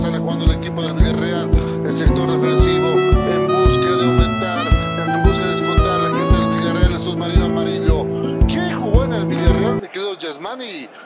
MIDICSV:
0, 0, Header, 1, 4, 480
1, 0, Start_track
1, 0, Tempo, 530035
1, 1866, Time_signature, 4, 2, 24, 8
1, 8869, End_track
2, 0, Start_track
2, 0, Title_t, "Harmonica"
2, 0, Program_c, 0, 22
2, 2194, Note_on_c, 0, 75, 76
2, 2369, Note_on_c, 0, 76, 85
2, 2382, Note_off_c, 0, 75, 0
2, 2671, Note_off_c, 0, 76, 0
2, 2676, Note_on_c, 0, 76, 90
2, 2854, Note_on_c, 0, 74, 85
2, 2867, Note_off_c, 0, 76, 0
2, 3151, Note_off_c, 0, 74, 0
2, 3157, Note_on_c, 0, 75, 104
2, 3648, Note_on_c, 0, 76, 87
2, 3662, Note_off_c, 0, 75, 0
2, 4115, Note_off_c, 0, 76, 0
2, 4128, Note_on_c, 0, 76, 95
2, 4562, Note_off_c, 0, 76, 0
2, 4597, Note_on_c, 0, 79, 103
2, 4773, Note_on_c, 0, 76, 98
2, 4786, Note_off_c, 0, 79, 0
2, 5073, Note_off_c, 0, 76, 0
2, 5083, Note_on_c, 0, 76, 100
2, 5245, Note_on_c, 0, 75, 96
2, 5259, Note_off_c, 0, 76, 0
2, 5542, Note_off_c, 0, 75, 0
2, 5548, Note_on_c, 0, 73, 88
2, 6156, Note_off_c, 0, 73, 0
2, 8869, End_track
3, 0, Start_track
3, 0, Title_t, "Steel-string acoustic guitar"
3, 0, Program_c, 1, 25
3, 0, Note_on_c, 1, 45, 66
3, 0, Note_on_c, 1, 52, 64
3, 271, Note_on_c, 1, 61, 54
3, 418, Note_off_c, 1, 52, 0
3, 432, Note_on_c, 1, 52, 60
3, 746, Note_on_c, 1, 64, 62
3, 895, Note_off_c, 1, 45, 0
3, 906, Note_on_c, 1, 45, 62
3, 918, Note_on_c, 1, 67, 65
3, 1222, Note_off_c, 1, 64, 0
3, 1235, Note_on_c, 1, 64, 52
3, 1390, Note_off_c, 1, 52, 0
3, 1400, Note_on_c, 1, 52, 64
3, 1697, Note_off_c, 1, 61, 0
3, 1707, Note_on_c, 1, 61, 60
3, 1847, Note_off_c, 1, 45, 0
3, 1851, Note_off_c, 1, 61, 0
3, 1854, Note_off_c, 1, 67, 0
3, 1856, Note_off_c, 1, 64, 0
3, 1874, Note_off_c, 1, 52, 0
3, 1879, Note_on_c, 1, 50, 68
3, 1884, Note_on_c, 1, 54, 58
3, 1889, Note_on_c, 1, 60, 56
3, 1893, Note_on_c, 1, 66, 65
3, 2180, Note_off_c, 1, 60, 0
3, 2190, Note_on_c, 1, 60, 54
3, 2334, Note_off_c, 1, 54, 0
3, 2345, Note_on_c, 1, 54, 65
3, 2652, Note_off_c, 1, 66, 0
3, 2662, Note_on_c, 1, 66, 67
3, 2818, Note_off_c, 1, 66, 0
3, 2825, Note_on_c, 1, 45, 63
3, 2831, Note_on_c, 1, 66, 63
3, 3133, Note_off_c, 1, 66, 0
3, 3144, Note_on_c, 1, 66, 62
3, 3314, Note_off_c, 1, 50, 0
3, 3317, Note_on_c, 1, 48, 60
3, 3625, Note_off_c, 1, 48, 0
3, 3632, Note_on_c, 1, 47, 58
3, 3768, Note_off_c, 1, 45, 0
3, 3768, Note_off_c, 1, 54, 0
3, 3775, Note_off_c, 1, 60, 0
3, 3791, Note_off_c, 1, 66, 0
3, 3791, Note_on_c, 1, 45, 70
3, 3795, Note_off_c, 1, 47, 0
3, 4124, Note_on_c, 1, 61, 55
3, 4273, Note_on_c, 1, 52, 58
3, 4589, Note_on_c, 1, 64, 60
3, 4749, Note_off_c, 1, 45, 0
3, 4753, Note_on_c, 1, 45, 59
3, 4759, Note_on_c, 1, 67, 69
3, 5071, Note_off_c, 1, 64, 0
3, 5075, Note_on_c, 1, 64, 55
3, 5235, Note_off_c, 1, 52, 0
3, 5239, Note_on_c, 1, 52, 62
3, 5547, Note_off_c, 1, 61, 0
3, 5550, Note_on_c, 1, 61, 62
3, 5702, Note_off_c, 1, 45, 0
3, 5706, Note_on_c, 1, 45, 72
3, 5733, Note_off_c, 1, 67, 0
3, 6033, Note_off_c, 1, 61, 0
3, 6036, Note_on_c, 1, 61, 58
3, 6189, Note_off_c, 1, 52, 0
3, 6193, Note_on_c, 1, 52, 63
3, 6489, Note_off_c, 1, 64, 0
3, 6493, Note_on_c, 1, 64, 62
3, 6664, Note_off_c, 1, 45, 0
3, 6668, Note_on_c, 1, 45, 64
3, 6669, Note_on_c, 1, 67, 65
3, 6976, Note_off_c, 1, 64, 0
3, 6980, Note_on_c, 1, 64, 53
3, 7135, Note_off_c, 1, 52, 0
3, 7138, Note_on_c, 1, 52, 64
3, 7448, Note_off_c, 1, 61, 0
3, 7459, Note_on_c, 1, 61, 60
3, 7605, Note_off_c, 1, 45, 0
3, 7605, Note_off_c, 1, 67, 0
3, 7606, Note_off_c, 1, 61, 0
3, 7624, Note_on_c, 1, 45, 69
3, 7941, Note_on_c, 1, 61, 51
3, 8102, Note_off_c, 1, 52, 0
3, 8105, Note_on_c, 1, 52, 63
3, 8409, Note_off_c, 1, 61, 0
3, 8416, Note_off_c, 1, 64, 0
3, 8420, Note_on_c, 1, 61, 61
3, 8496, Note_off_c, 1, 61, 0
3, 8496, Note_on_c, 1, 64, 50
3, 8582, Note_off_c, 1, 45, 0
3, 8593, Note_on_c, 1, 45, 62
3, 8598, Note_on_c, 1, 67, 60
3, 8869, Note_off_c, 1, 45, 0
3, 8869, Note_off_c, 1, 52, 0
3, 8869, Note_off_c, 1, 64, 0
3, 8869, Note_off_c, 1, 67, 0
3, 8869, End_track
4, 0, Start_track
4, 0, Title_t, "Drums"
4, 422, Note_on_c, 9, 36, 70
4, 512, Note_off_c, 9, 36, 0
4, 906, Note_on_c, 9, 36, 64
4, 997, Note_off_c, 9, 36, 0
4, 1388, Note_on_c, 9, 36, 58
4, 1478, Note_off_c, 9, 36, 0
4, 1868, Note_on_c, 9, 36, 63
4, 1958, Note_off_c, 9, 36, 0
4, 2349, Note_on_c, 9, 36, 65
4, 2440, Note_off_c, 9, 36, 0
4, 2828, Note_on_c, 9, 36, 68
4, 2918, Note_off_c, 9, 36, 0
4, 3310, Note_on_c, 9, 36, 59
4, 3401, Note_off_c, 9, 36, 0
4, 3791, Note_on_c, 9, 36, 62
4, 3882, Note_off_c, 9, 36, 0
4, 4270, Note_on_c, 9, 36, 67
4, 4361, Note_off_c, 9, 36, 0
4, 4752, Note_on_c, 9, 36, 67
4, 4843, Note_off_c, 9, 36, 0
4, 5231, Note_on_c, 9, 36, 65
4, 5321, Note_off_c, 9, 36, 0
4, 5709, Note_on_c, 9, 36, 65
4, 5799, Note_off_c, 9, 36, 0
4, 6184, Note_on_c, 9, 36, 68
4, 6275, Note_off_c, 9, 36, 0
4, 6662, Note_on_c, 9, 36, 62
4, 6752, Note_off_c, 9, 36, 0
4, 7140, Note_on_c, 9, 36, 58
4, 7230, Note_off_c, 9, 36, 0
4, 7618, Note_on_c, 9, 36, 62
4, 7709, Note_off_c, 9, 36, 0
4, 8098, Note_on_c, 9, 36, 68
4, 8188, Note_off_c, 9, 36, 0
4, 8576, Note_on_c, 9, 36, 63
4, 8667, Note_off_c, 9, 36, 0
4, 8869, End_track
0, 0, End_of_file